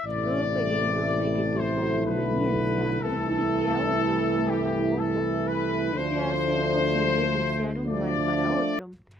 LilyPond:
<<
  \new Staff \with { instrumentName = "Trumpet section" } { \time 3/4 \key a \minor \tempo 4 = 62 d''4. c''8 b'4 | a'4. g'8 a'8 b'8 | c''2 d''4 | }
  \new Staff \with { instrumentName = "French horn section" } { \time 3/4 \key a \minor e'2. | e'2 e'4 | d'2 d'4 | }
  \new Staff \with { instrumentName = "Trombone section" } { \time 3/4 \key a \minor a2. | a2 a4 | a2 a4 | }
  \new Staff \with { instrumentName = "Trombone" } { \clef bass \time 3/4 \key a \minor c2 d4 | e2 e4 | f4. r8 f4 | }
  \new Staff \with { instrumentName = "Tuba" } { \clef bass \time 3/4 \key a \minor a,,2 b,,4 | c,2. | d,2~ d,8 r8 | }
>>